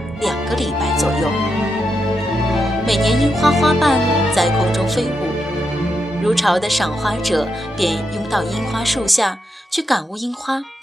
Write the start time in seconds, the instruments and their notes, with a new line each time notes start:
Already playing: double bass section E1, cello section E2
0.17 double bass section D2, cello section D2, viola section A3 F4, violin section A4 D5 F5
0.44 violin section A5
0.71 double bass section D2, cello section D3, viola section D4, violin section F4 F5 A5
1.13 violin section A#5
1.25 double bass section G1, cello section G2, violin section G4 E5 C6
1.53 violin section A#5
1.78 double bass section G1, cello section G2, viola section E4, violin section A4 C#5 A5
2.18 violin section A#5
2.29 double bass section A#1, cello section A#2, viola section G3 E4, violin section E4 A5
2.58 violin section G5
2.82 double bass section A1, cello section A2, viola section A3 C#4, violin section E4 C#5 E5
3.34 double bass section F1, cello section F2, viola section A3 F4, violin section A4 D5 F5
3.62 violin section A5
3.87 double bass section G1, cello section G2, viola section E3 E4, violin section A#4 E5 A5
4.14 violin section D5
4.28 violin section A#5
4.40 double bass section A1, cello section A2, viola section E3 E4, violin section A4 C#5 G5
4.66 violin section E5
4.95 double bass section D2, cello section D3, viola section F3 D4, violin section A4 D5
5.53 cello section D3
5.80 cello section F3
6.09 cello section F3
6.51 cello section G3
6.64 double bass section A1, cello section A2, viola section A3 E4, violin section C5 C6
6.92 viola section E3 C4, violin section A4 E5 A5
7.18 viola section A3 E4, violin section C5 E5
7.45 viola section E3 C4, violin section A4 E5 G5
7.71 double bass section G#1, cello section G#2, viola section D3 E4, violin section G#4 D5 G#5
7.98 viola section E3 D4, violin section B4 E5
8.24 double bass section A1, cello section A2, viola section A3 E4, violin section C5 E5
8.46 violin section F5
8.52 viola section E3 C4, violin section A4 E5
8.64 violin section G5
8.78 viola section A3 E4, violin section C5 F5
9.04 viola section E3 C4, violin section A4 E5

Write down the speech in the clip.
两个礼拜左右。每年樱花花瓣在空中飞舞，如潮的赏花者便拥到樱花树下去感悟樱花